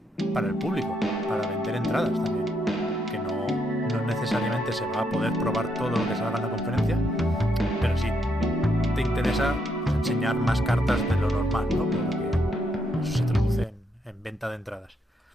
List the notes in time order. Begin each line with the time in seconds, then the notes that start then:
0.18 E3 G3 A3 C#4 G4 E5 A5 C#6, closed hi-hat
0.61 closed hi-hat
0.82 closed hi-hat
1.02 snare, closed hi-hat
1.23 closed hi-hat
1.43 closed hi-hat
1.64 closed hi-hat
1.83 E3 A3 B3 D4 F#4 A5 B5, closed hi-hat
2.06 closed hi-hat
2.26 closed hi-hat
2.47 closed hi-hat
2.67 snare, closed hi-hat
2.88 snare
3.08 closed hi-hat
3.29 closed hi-hat
3.47 D3 A3 B3 C#4 F#4 A4 C#5, closed hi-hat
3.90 closed hi-hat
4.11 closed hi-hat
4.31 snare, closed hi-hat
4.52 closed hi-hat
4.72 closed hi-hat
4.93 closed hi-hat
5.11 E3 G3 B3 D4 F#4 E5 F#5, closed hi-hat
5.35 closed hi-hat
5.55 closed hi-hat
5.76 closed hi-hat
5.96 snare, closed hi-hat
6.37 closed hi-hat
6.58 closed hi-hat
6.76 A1 E3 G3 A3 C#4 G4 E5 A5 C#6, closed hi-hat
7.19 E2, closed hi-hat
7.40 A1, closed hi-hat
7.60 snare, closed hi-hat
7.81 E1, closed hi-hat
8.01 closed hi-hat
8.22 D2, closed hi-hat
8.40 E3 A3 B3 D4 F#4 B5 D6, closed hi-hat
8.63 A1, closed hi-hat
8.84 closed hi-hat
9.05 closed hi-hat
9.25 snare, closed hi-hat
9.46 snare
9.66 closed hi-hat
9.86 D2, closed hi-hat
10.05 D3 A3 B3 C#4 F#4 A4 B5 D6, closed hi-hat
10.48 B1, closed hi-hat
10.69 B1, closed hi-hat
10.88 snare, closed hi-hat
11.10 F#1, closed hi-hat
11.30 closed hi-hat
11.51 E1, closed hi-hat
11.69 E3 G3 B3 D4 F#4 E5 F#5, closed hi-hat
11.92 snare, closed hi-hat
12.12 closed hi-hat
12.33 E1, closed hi-hat
12.53 high tom
12.74 high tom
12.94 mid tom
13.15 mid tom
13.34 A1 E3 G3 A3 C#4 G4 E5 A5 C#6, kick, closed hi-hat, tambourine